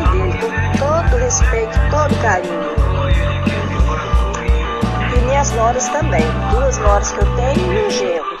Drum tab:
HH |xxxxxxxx|xxxxxxxx|xxxxxxxx|
SD |--o---o-|--o---oo|--o---oo|
BD |o--ooo--|oo-ooo-o|---ooo--|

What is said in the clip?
dele, com todo respeito, todo carinho. E minhas noras também. Duas noras que eu tenho e um genro.